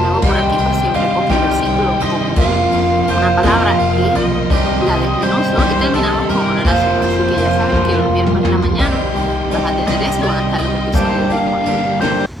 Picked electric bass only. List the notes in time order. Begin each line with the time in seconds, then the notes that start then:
Already playing: F1
0.23 C2
0.59 C2
0.95 G2
1.30 C2
1.66 C2
2.02 G2
2.37 F1
2.73 F1
3.09 F1
3.44 F2
3.80 F1
4.15 B1
4.50 C2
4.87 C2
5.22 G2
5.57 C2
5.94 C2
6.30 G2
6.65 F1
7.01 F1
7.36 F1
7.73 F2
8.08 F1
8.44 F1
8.80 C2
9.15 C2
9.50 C2
9.87 C2
10.23 C2
10.59 C2
10.94 G1
11.30 G1
11.66 G1
12.01 G1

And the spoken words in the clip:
nuevo por aquí, pues siempre cojo un versículo o una palabra y la desmenuzo y terminamos con una oración. Así que ya sabes que los miércoles en la mañana vas a tener eso y van a estar los episodios disponibles.